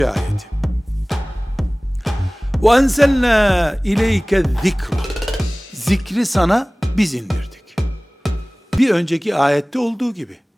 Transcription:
0.16 G#2, kick, snare, clap
0.28 G#2
0.52 G#1
0.64 B1, kick
0.88 G#1
1.11 kick, snare, clap
1.23 G#1
1.35 F#1
1.47 F1
1.59 F#1, kick
1.83 F#1
2.06 F#2, kick, snare, clap
2.18 F#2
2.42 F#1
2.54 G#1, kick
2.78 F#1
3.01 kick, snare, clap
3.14 F#1
3.25 F#1
3.37 F1
3.49 F#1, kick
3.73 F#1
3.97 F#2, kick, snare, clap
4.09 F#2
4.33 F#1
4.45 G#1, kick
4.56 clap
4.68 F#1
4.92 kick, snare
4.98 snare
5.04 F#1, snare
5.10 snare
5.16 F1, snare
5.22 snare
5.28 F#1, snare
5.34 snare
5.40 kick, snare, crash
5.87 kick, snare
6.35 kick, snare
6.83 kick, snare
7.30 kick, snare
7.78 kick, snare
8.25 kick, snare
8.73 kick, snare

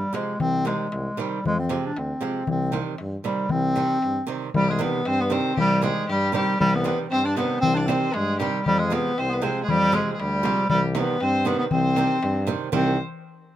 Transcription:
Already playing: G3
0.02 darbuka tek
0.13 C3 F3 G#3 C4, darbuka tek
0.27 darbuka tek
0.40 C2 C4, darbuka dum
0.65 C3 D#3 G3 G#3 C4, darbuka tek
0.80 darbuka tek
0.92 C2, darbuka tek
1.17 C3 D#3 G3 C4, darbuka tek
1.32 darbuka tek
1.45 F2 G#3, darbuka dum
1.60 C4
1.69 C3 F3 G#3 C4, darbuka tek
1.84 D4, darbuka tek
1.97 D2 C4, darbuka tek
2.21 C3 F3 G#3 C4, darbuka tek
2.35 darbuka tek
2.47 C2 C4, darbuka dum
2.72 C3 D#3 G3 C4, darbuka tek
2.86 darbuka tek
2.98 G2, darbuka tek
3.24 C3 D#3 G3 C4, darbuka tek
3.38 darbuka tek
3.49 C2 C4, darbuka dum
3.63 darbuka tek
3.76 C3 D#3 G3 C4, darbuka tek
4.02 G2, darbuka tek
4.16 darbuka tek
4.27 C3 D#3 G3 C4, darbuka tek
4.42 darbuka tek
4.54 C2 G3 G4, darbuka dum
4.70 G#3 G#4
4.79 C3 D#3 G3 B3 C4 B4
5.05 G2 C4 C5, darbuka tek
5.20 B3 B4
5.30 C3 D#3 G3 C4 C5, darbuka tek
5.45 darbuka tek
5.57 C2 G3 G4, darbuka dum
5.82 C3 D#3 G3 G#3 C4 G#4, darbuka tek
5.96 darbuka tek
6.09 G2 G3 G4, darbuka tek
6.32 C3 D#3 G3 C4 G4, darbuka tek
6.49 darbuka tek
6.60 C2 G3 G4, darbuka dum
6.73 B3 B4
6.84 C3 D#3 G3 B3 C4 B4, darbuka tek
7.00 darbuka tek
7.11 G2 C4 C5, darbuka tek
7.25 D4 D5
7.36 C3 D#3 G3 B3 C4 B4, darbuka tek
7.50 darbuka tek
7.61 C2 C4 C5, darbuka dum
7.75 D4 D5, darbuka tek
7.87 C3 D#3 G3 C4 C5, darbuka tek
8.01 darbuka tek
8.13 G2 G#3 G#4, darbuka tek
8.27 darbuka tek
8.39 C3 D#3 G3 C4 G4, darbuka tek
8.54 darbuka tek
8.65 F2 G3 G4, darbuka dum
8.79 G#3 G#4
8.90 C3 F3 G#3 B3 C4 B4, darbuka tek
9.06 darbuka tek
9.18 C2 C4 C5, darbuka tek
9.30 B3 B4
9.42 C3 F3 G#3 C4 C5, darbuka tek
9.56 darbuka tek
9.63 G#3 G#4
9.69 F2 G3 G4, darbuka dum
9.92 C3 F3 G#3 C4
9.97 G#4
10.07 darbuka tek
10.13 G#3 G#4
10.20 D2 G3 G4, darbuka tek
10.43 C3 F3 G#3 C4, darbuka tek
10.58 darbuka tek
10.70 C2 G3 G4, darbuka dum
10.95 C3 D#3 G3 B3 C4 B4, darbuka tek
11.09 darbuka tek
11.20 G2 C4 C5, darbuka tek
11.45 C3 D#3 G3 B3 C4 B4
11.59 B3 B4
11.71 C2 C4 C5, darbuka dum
11.96 C3 D#3 G3 C4, darbuka tek
12.10 darbuka tek
12.23 G2, darbuka tek
12.35 darbuka tek
12.47 C3 D#3 G3 C4, darbuka tek
12.60 darbuka tek
12.72 C2 C3 D#3 G3 C4 C5, darbuka dum

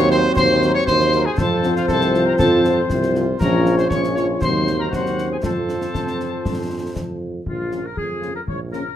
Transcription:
Already playing: D#2 F#3 C4 F#4 C5 C#6
0.11 F#3 C4 A#4 C5 C6, snare
0.36 D#2 C5 C6, concert bass drum, snare
0.62 F#3 C4 A#4, snare
0.74 C#5 C#6
0.87 D#2 C5 C6, concert bass drum, snare
1.00 snare
1.12 F#3 C4 A#4, snare
1.26 G#4 G#5
1.38 F2 F3 C4 F4 A4 C5 A5, concert bass drum, snare
1.63 F3 C4 F4, snare
1.76 F4 F5, snare
1.88 C2 A4 A5, concert bass drum, snare
2.01 snare
2.14 F3 C4 F4, snare
2.26 A#4 A#5
2.39 F2 A4 A5, concert bass drum, snare
2.64 F3 C4 F4, snare
2.90 C2, concert bass drum, snare
3.03 snare
3.15 F3 C4 F4, snare
3.40 A#1 F3 C#4 F4 A#4 C#5 A#5, concert bass drum, snare, crash
3.66 snare
3.78 C5 C6, snare
3.90 A#1 F3 C#4 F4 C#5 C#6, concert bass drum, snare
3.94 C#5
4.04 snare
4.15 C#5 C#6, snare
4.40 D#2 F#3 C4 D#4 F#4 C5 C6, concert bass drum, snare
4.67 snare
4.79 A#4 A#5
4.91 D#2 F#3 C4 D#4 F#4 C5 F#5, concert bass drum, snare
4.95 F#4
5.06 snare
5.18 C#4, snare
5.31 G#4 G#5
5.43 F2 F3 C4 F4 A4 C5 A5, concert bass drum, snare
5.69 snare
5.81 snare
5.94 F2, concert bass drum, snare
6.07 snare
6.20 snare
6.45 F2, concert bass drum, snare
6.96 F2, concert bass drum, snare
7.46 A#1 F4, concert bass drum
7.71 C#3 A#3 C#4 F4, snare
7.85 A#4
7.97 F2 G#4, concert bass drum
8.21 C#3 A#3 C#4 F4, snare
8.35 A#4
8.47 A#1 C#5, concert bass drum
8.72 C#3 A#3 C#4 F4 A#4, snare

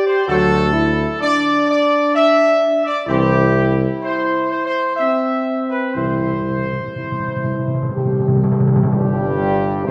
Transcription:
Already playing: G4
0.07 C5
0.27 D2 F#3 A3 F#4 A4
0.73 E4
1.20 D4 D5
1.68 D5
2.15 E5
2.85 D5
3.06 C2 E3 C4 E4 G4
4.03 C5
4.50 C5
4.66 C5
4.97 C4 E5
5.70 B4
5.94 C2 C3 E3 C4 E4 C5
6.05 C3
6.12 C3
6.20 C3
6.27 C3
6.41 C3
6.50 C3
6.58 C3
6.65 C3
6.73 C3
6.80 C3
6.88 C3
6.94 C3 E4
7.04 C3
7.12 C3
7.20 C3
7.28 C3
7.36 C3
7.44 C3
7.52 C3
7.59 C3
7.68 C3
7.74 C3
7.83 C3
7.89 C3
7.94 C3 G4
8.05 C3
8.13 C3
8.20 C3
8.28 C3
8.36 C3
8.42 C3 G4
8.52 C3
8.60 C3
8.68 C3
8.76 C3
8.83 C3
8.91 G1 G2 C3 G3 G4
9.86 C3 C5

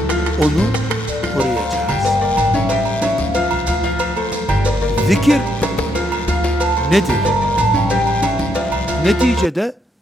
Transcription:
Already playing: D2
0.09 F3 F4 F5, high bongo, high conga, high timbale, long guiro, maracas
0.26 A3 A4 A5, high bongo, high conga, high timbale, maracas
0.42 high bongo, high conga, high timbale, short guiro, maracas
0.57 A1 C4 C5 C6, high conga, short guiro, maracas
0.74 high bongo, high conga, high timbale, long guiro, maracas
0.90 A3 A4 A5, high bongo, high conga, high timbale, maracas
1.07 D2 D5, high conga, short guiro, maracas
1.23 F4 F5 F6, low bongo, high conga, high timbale, short guiro, maracas
1.39 F5, cowbell, high conga, low agogo, long guiro, maracas
1.56 A3 A4 C5, high conga, low agogo, maracas
1.72 cowbell, high conga, short guiro, maracas
1.88 G1 G3 G4 G5, cowbell, high conga, low conga, low agogo, short guiro, maracas
2.05 A#3 A#4 D5, cowbell, high conga, long guiro, maracas
2.21 A#3 A#4 D5, high conga, maracas
2.36 A1, cowbell, high conga, low agogo, short guiro, maracas
2.53 C#4 C#5 E5, high conga, short guiro, maracas
2.69 G3 G4 G5, cowbell, high conga, low agogo, long guiro, maracas
2.85 high conga, low agogo, maracas
3.02 C#4 C#5 E5, cowbell, high conga, low agogo, short guiro, maracas
3.18 D2 F5, high conga, short guiro, maracas
3.34 F3 F4 F5, cowbell, high conga, low agogo, long guiro, maracas
3.51 C2, high conga, low agogo, maracas
3.67 D2 F3 F4 F5, cowbell, high conga, low agogo, short guiro, maracas
3.83 F3 F4 F5, cowbell, short guiro, maracas
3.99 cowbell, high conga, low agogo, long guiro, maracas
4.16 A3 A4 C5, high conga, low agogo, maracas
4.32 cowbell, high conga, short guiro, maracas
4.49 G1 G3 G4 G5, cowbell, high conga, low conga, low agogo, short guiro, maracas
4.65 A#3 A#4 D5, cowbell, high conga, long guiro, maracas
4.81 A#3 A#4 D5, high conga, maracas
4.97 A1, cowbell, high conga, low timbale, low agogo, short guiro, maracas
5.14 C#4 C#5 E5, high conga, short guiro, maracas
5.30 G3 G4 G5, cowbell, high conga, low agogo, long guiro, maracas
5.46 high conga, low agogo, maracas
5.62 C#4 C#5 E5, cowbell, high bongo, high conga, low agogo, short guiro, maracas
5.78 D2, high bongo, high conga, short guiro, maracas
5.94 F3 F4 F5, cowbell, high conga, low agogo, long guiro, maracas
6.10 high conga, low agogo, maracas
6.27 D2 F3 F4 F5, cowbell, low bongo, high conga, low agogo, short guiro, maracas
6.44 F3 F4 F5, cowbell, low bongo, short guiro, maracas
6.60 A5, cowbell, high conga, low agogo, long guiro, maracas
6.76 A3 A4 C5, high conga, low agogo, maracas
6.92 cowbell, high conga, short guiro, maracas
7.08 G1 G3 G4 G5 A5, cowbell, high conga, low conga, low agogo, short guiro, maracas
7.25 A#3 A#4 D5 A#5, cowbell, high conga, low conga, long guiro, maracas
7.41 A#3 A#4 D5, high conga, maracas
7.57 A1 A5, cowbell, high conga, low agogo, short guiro, maracas
7.74 C#4 C#5 E5 G5, high conga, short guiro, maracas
7.90 G3 G4 G5, cowbell, high conga, low agogo, long guiro, maracas
8.06 high conga, low agogo, maracas
8.22 C#4 C#5 E5, cowbell, high conga, low agogo, short guiro, maracas
8.38 D2, high conga, short guiro, maracas
8.55 F3 F4 D5, cowbell, high conga, low agogo, long guiro, maracas
8.71 C2, high conga, low agogo, maracas
8.87 D2 F3 F4 F5, cowbell, high conga, low agogo, short guiro, maracas
9.04 F3 F4 F5, cowbell, short guiro, maracas
9.20 cowbell, high conga, low agogo, long guiro, maracas
9.37 A3 A4 C5, high conga, low agogo, maracas

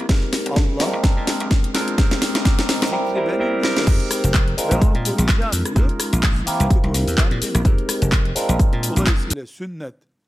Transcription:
0.08 G#3 C4 D#4 G4 A#4, kick, snare, closed hi-hat
0.33 snare, open hi-hat
0.46 F1, closed hi-hat
0.56 kick, snare, closed hi-hat
0.79 G#3 C4 D4 F4 A#4, snare, open hi-hat
0.93 A#1
1.03 G#3 C4 D4 G4 A#4, kick, snare, closed hi-hat
1.17 A#2
1.27 snare, open hi-hat
1.40 A#1, closed hi-hat
1.51 kick, snare, closed hi-hat
1.64 closed hi-hat
1.73 F2 G#3 C4 D4 F4 A#4, snare, open hi-hat
1.88 closed hi-hat
1.97 D#2 G#3 D#4 G4 A#4, kick, snare, closed hi-hat
2.11 snare
2.22 snare, open hi-hat
2.35 A#1, snare, closed hi-hat
2.44 G#3 C4 D#4 G4 A#4, kick, snare, closed hi-hat
2.59 snare
2.69 snare, open hi-hat
2.82 C2, snare
2.92 G3 C4 E4 G4 A#4
3.15 G3 C4 E4 G4 A#4
3.39 G3 C4 E4 G4 A#4
3.63 G3 C4 E4 G4 A#4, snare
3.77 snare
3.86 F2 G#3 C4 G4, kick, closed hi-hat, crash, shaker
4.00 closed hi-hat
4.11 cross-stick, open hi-hat, shaker
4.24 F1, closed hi-hat, shaker
4.34 kick, clap, closed hi-hat, shaker
4.48 closed hi-hat
4.57 G#3 C4 D4 F4 A#4, muted slap bass stroke, open hi-hat, shaker
4.71 A#1, closed hi-hat, shaker
4.82 kick, closed hi-hat, shaker
4.95 A#2, closed hi-hat
5.05 open hi-hat, shaker
5.18 A#1, closed hi-hat, shaker
5.29 kick, clap, closed hi-hat, shaker
5.42 closed hi-hat
5.52 F2, open hi-hat, shaker
5.65 cross-stick, closed hi-hat, shaker
5.75 D#2 G#3 C#4 D#4 F4 A#4, kick, closed hi-hat, shaker
5.89 closed hi-hat
6.00 cross-stick, open hi-hat, shaker
6.13 A#1, closed hi-hat, shaker
6.23 kick, clap, closed hi-hat, shaker
6.36 closed hi-hat
6.46 A#3 C4 E4 G4 A#4, muted slap bass stroke, open hi-hat, shaker
6.60 C2, closed hi-hat, shaker
6.70 kick, closed hi-hat, shaker
6.83 C2, closed hi-hat
6.94 C2, open hi-hat, shaker
7.07 E2, open hi-hat, shaker
7.18 kick, clap, closed hi-hat, shaker
7.31 A#2, closed hi-hat
7.41 muted slap bass stroke, open hi-hat, shaker
7.55 A#1, cross-stick, closed hi-hat, shaker
7.64 F2 G#3 C4 D#4 G4 A#4, kick, closed hi-hat, shaker
7.78 closed hi-hat
7.89 cross-stick, open hi-hat, shaker
8.02 F1, closed hi-hat, shaker
8.12 kick, clap, closed hi-hat, shaker
8.25 closed hi-hat
8.35 G#3 C4 D4 F4 A#4, muted slap bass stroke, open hi-hat, shaker
8.49 A#1, closed hi-hat, shaker
8.59 kick, closed hi-hat, shaker
8.73 A#2, closed hi-hat
8.83 open hi-hat, shaker
8.96 A#1, closed hi-hat, shaker
9.07 kick, clap, closed hi-hat, shaker
9.20 closed hi-hat
9.30 F2, open hi-hat

